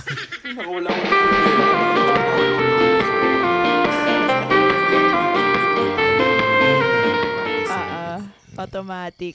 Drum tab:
HH |------------------------|---x-----x-----x-----o--|p--x-----x-----x-----x--|---x-----x-----x-----x--|
SD |------------o-o---o-o-o-|------r-----------r-----|------r-----------r--r--|------r-----------r-----|
BD |------------------------|------o-----------o-----|------o-----------o-----|------o-----------o-----|

HH |---x-----x-----x--------|
SD |------r--------r--o-o-o-|
BD |------o-----------o-----|